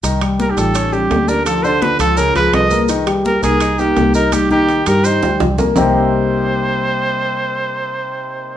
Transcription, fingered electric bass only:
\new Staff \with { instrumentName = "Fingered electric bass" } { \clef bass \time 4/4 \key c \minor \tempo 4 = 167 c,4. a,,4. d,4~ | d,4. des,4 des,8 c,4~ | c,4. c,4. c,4~ | c,4. g,4 d,8 c,4 |
c,1~ | c,1 | }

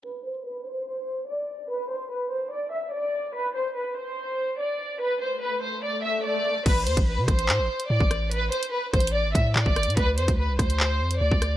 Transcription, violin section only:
\new Staff \with { instrumentName = "Violin section" } { \time 4/4 \key a \minor \tempo 4 = 145 b'8 c''8 b'8 c''4. d''4 | b'8 c''8 b'8 c''8 d''8 e''8 d''4 | b'8 c''8 b'8 c''4. d''4 | b'8 c''8 b'8 c''8 d''8 e''8 d''4 |
b'8 c''8 b'8 c''4. d''4 | b'8 c''8 b'8 c''8 d''8 e''8 d''4 | b'8 c''8 b'8 c''4. d''4 | }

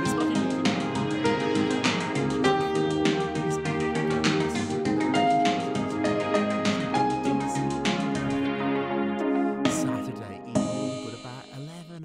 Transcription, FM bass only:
\new Staff \with { instrumentName = "FM bass" } { \clef bass \time 4/4 \key aes \major \tempo 4 = 100 aes,,8 aes,,8 aes,,8 aes,,8 aes,,8 aes,,8 aes,,8 des,8 | ees,8 ees,8 ees,8 ees,8 ees,8 ees,8 ees,8 g,,8 | aes,,8 aes,,8. r16 aes,,8 aes,,8 aes,8 aes,,8 c,8 | des,8 des,8. r16 des,8 r2 |
aes,,8 r4 aes,,8 r2 | }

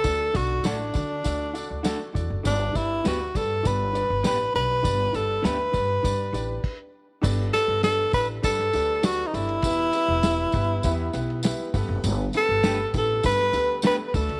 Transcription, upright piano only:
<<
  \new Staff \with { instrumentName = "Upright piano" } { \time 4/4 \key g \lydian \tempo 4 = 100 <d' fis' a' d''>8 <d' fis' a' d''>8 <d' fis' a' d''>8 <d' fis' a' d''>8 <d' fis' a' d''>8 <d' fis' a' d''>8 <d' fis' a' d''>8 <d' fis' a' d''>8 | <d' g' b' d''>8 <d' g' b' d''>8 <d' g' b' d''>8 <d' g' b' d''>8 <d' g' b' d''>8 <d' g' b' d''>8 <d' g' b' d''>8 <d' g' b' d''>8 | <d' g' b' d''>8 <d' g' b' d''>8 <d' g' b' e''>8 <d' g' b' d''>8 <d' g' b' d''>8 <d' g' b' d''>8 r4 | <d' g' a' b' d''>8 <d' g' a' b' d''>8 <d' g' a' b' d''>8 <d' g' a' b' d''>8 <d' g' a' b' d''>8 <d' g' a' b' d''>8 <d' g' a' b' d''>8 <d' g' a' b' d''>8 |
<b e' g' b' e''>8 <b e' g' b' e''>8 <b e' g' b' e''>8 <b e' g' b' e''>8 <b e' g' b' e''>8 <b e' g' b' e''>8 <b e' g' b' e''>8 <b d' g' a' b'>8~ | <b d' g' a' b'>8 <b d' g' a' b'>8 <b d' g' a' b'>8 <b d' g' a' b'>8 <b d' g' a' b'>8 <b d' g' a' b'>8 <b d' g' a' b'>8 <a d' fis' a' d''>8 | }
  \new Staff \with { instrumentName = "Upright piano" } { \clef bass \time 4/4 \key g \lydian d4. r2 r8 | g,4. r2 r8 | g,4. r2 r8 | g,4. r2 r8 |
e4. r2 g,8~ | g,4 r2 r8 d8 | }
>>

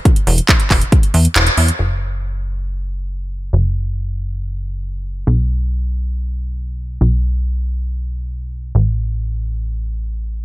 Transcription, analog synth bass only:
\new Staff \with { instrumentName = "Analog synth bass" } { \clef bass \time 4/4 \key e \mixolydian \tempo 4 = 138 r8 e,,8 r8 e,,8 r8 e,8 e,,8 e,8 | fis,,1 | fis,,1 | b,,1 |
b,,1 | a,,1 | }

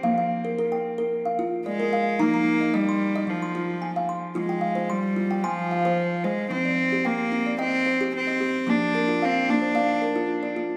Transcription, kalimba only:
<<
  \new Staff \with { instrumentName = "Kalimba" } { \time 4/4 \key f \dorian \tempo 4 = 111 << { <f'' g''>16 f''8 bes'8 g''8. r16 f''8. d''8 f''8 | bes''16 bes''8 ees''8 c'''8. r16 c'''8. aes''8 c'''8~ | c'''16 g''16 f''8 c'''8. g''16 c'''8 f''8. r8. | r16 d''8. g''8. d''16 g''8 c''8. ees''8. |
r8 bes'8 f''8. c''16 f''8 bes'8. d''8. | } \\ { bes8 r8 bes'8 r16 bes'8 r16 f'8 r16 bes'8 r16 | ees'8 r8 ees''8 r16 ees''16 r8 f'8 r16 f''8 r16 | f'8 r16 c''8 r16 f'8 aes''8 r16 c''8 r16 c''8 | c'8 r16 g'8 r16 c'8 ees''8 r16 g'8 r16 g'8 |
bes8 r16 f'8 r16 bes8 d''8 r16 f'8 r16 f'8 | } >> }
  \new Staff \with { instrumentName = "Kalimba" } { \clef bass \time 4/4 \key f \dorian f1 | f2 f2 | f1 | f1 |
f1 | }
>>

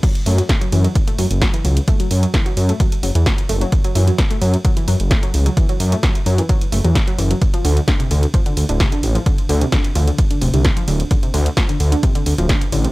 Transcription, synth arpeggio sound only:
\new Staff \with { instrumentName = "Synth arpeggio sound" } { \clef bass \time 4/4 \tempo 4 = 130 fis16 r16 a16 fis16 r16 fis16 e16 fis16 r16 a16 fis16 r16 fis16 e16 fis16 r16 | a16 fis16 r16 fis16 e16 fis16 r16 a16 fis16 r16 fis16 e16 fis16 r16 a16 fis16 | r16 fis16 e16 fis16 r16 a16 fis16 r16 fis16 e16 fis16 r16 a16 fis16 r16 fis16 | e16 fis16 r16 a16 fis16 r16 fis16 e16 fis16 r16 a16 fis16 r16 fis16 e16 fis16 |
r16 f16 d16 r16 d16 bis,16 d16 r16 f16 d16 r16 d16 bis,16 d16 r16 f16 | d16 r16 d16 bis,16 d16 r16 f16 d16 r16 d16 bis,16 d16 r16 f16 d16 r16 | d16 bis,16 d16 r16 f16 d16 r16 d16 bis,16 d16 r16 f16 d16 r16 d16 bis,16 | }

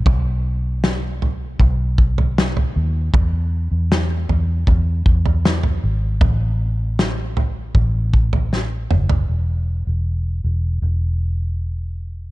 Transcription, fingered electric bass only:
\new Staff \with { instrumentName = "Fingered electric bass" } { \clef bass \time 4/4 \key e \mixolydian \tempo 4 = 78 b,,2 b,,4. dis,8 | e,8. e,8. e,8 e,8 e,4 gis,,8 | a,,2 a,,4. fis,,8 | e,,8. e,,8. e,,8 e,,2 | }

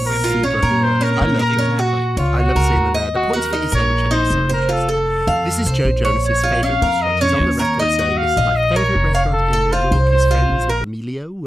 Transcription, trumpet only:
\new Staff \with { instrumentName = "Trumpet" } { \time 4/4 \key bes \minor \tempo 4 = 155 bes'4 des''4 c''8 bes'4 bes'8~ | bes'8 ges'4 f'8 ges'4. r8 | ges'8 bes'4 des''4 c''4 bes'8 | a'8 a'2~ a'8 r4 |
des''4 f''4 ees''8 des''4 des''8 | ees''4 f''4 ees''8 des''4 des''8 | a'4 c''4 c''4. bes'8 | }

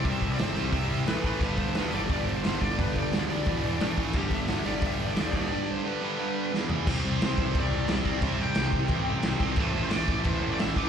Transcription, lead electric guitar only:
\new Staff \with { instrumentName = "Lead electric guitar" } { \time 4/4 \key c \major \tempo 4 = 176 e''8. d''16 c''8. e''16 e''4 b'8 b'8~ | b'8 c''8 b'8 d''8 d''8 c''8 c''8 d''8 | b'8 d''8 d''2~ d''8 r8 | g'8 e''4 d''8 e''8 d''8 d''8 d''8~ |
d''8 c''8 b'2 r4 | r4 c''4 d''4 d''4 | e''8 g''2. r8 | c''8. c''16 d''8. e''16 c''8. d''16 e''8 d''8 | }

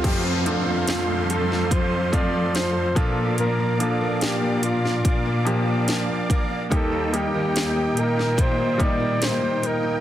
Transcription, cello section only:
\new Staff \with { instrumentName = "Cello section" } { \clef bass \time 4/4 \key bes \major \tempo 4 = 72 f,8. f,2~ f,8. bes,8~ | bes,8 r16 bes,4~ bes,16 bes,4. r8 | ees,8. ees,8. bes,2~ bes,8 | }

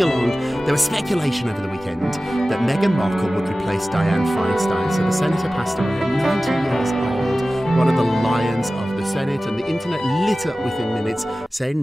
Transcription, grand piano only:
\new Staff \with { instrumentName = "Grand piano" } { \time 2/4 \key g \major \tempo 4 = 126 <c, a e' g'>4 <d, a d' fis'>4 | g,4 <b d' g'>4 | g,16 b16 g'16 d''16 g''16 d''16 b'16 g'16 | fis,16 a16 a'16 d''16 g,16 g16 b'16 g'16 |
e,16 g16 b'16 g'16 b''16 b'16 g'16 b'16 | dis,16 fis16 b'16 fis'16 e,16 g16 b'16 e''16 | c,16 g16 e''16 g''16 e'''16 g''16 g'16 e''16 | b,,16 g16 d''16 g''16 c,16 g16 c''16 e''16 |
c,16 a16 c''16 e''16 d,16 a16 c''16 fis''16 | g,16 g16 b'16 g''16 b''16 g''16 g'16 b'16 | g,16 g16 b'16 g''16 b''16 g''16 g'16 b'16 | fis,16 a16 d''16 a'16 g,16 b16 b'16 d''16 | }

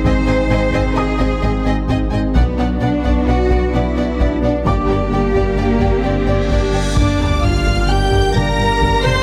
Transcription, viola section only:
\new Staff \with { instrumentName = "Viola section" } { \time 5/4 \key g \phrygian \tempo 4 = 130 c'8 c'8 c'8 c'8 c'8 c'8 c'8 c'8 c'8 c'8 | b8 b8 b8 b8 b8 b8 b8 b8 b8 b8 | bes8 bes8 g4 bes4 c'4 d'4 | d'4 f'4 g'4 bes'4. c''8 | }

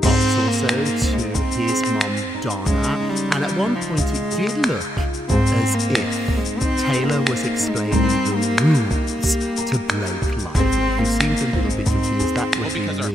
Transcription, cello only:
\new Staff \with { instrumentName = "Cello" } { \time 4/4 \key aes \major \tempo 4 = 91 \tuplet 3/2 { c'4 bes8~ bes4 aes8 } c'4. r8 | \tuplet 3/2 { aes4 g8~ g4 f8 } aes4. r8 | \tuplet 3/2 { c'4 bes8~ bes4 aes8 c'4 bes8~ bes4 aes8 } | \tuplet 3/2 { c'4 bes8~ } bes8 bes2 r8 |
\tuplet 3/2 { c'4 bes8~ bes4 aes8 } c'4. r8 | }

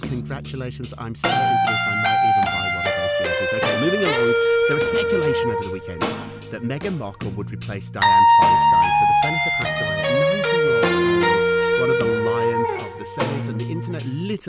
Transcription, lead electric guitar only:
\new Staff \with { instrumentName = "Lead electric guitar" } { \time 12/8 \key bes \mixolydian \tempo 4. = 50 r4. g''8 f''8 g''8 f''8 d''8 c''8 d''8 bes'4~ | bes'4 r2. bes''4 aes''8 f''8 | ees''8 des''8 bes'8 f'8 bes'2 r2 | }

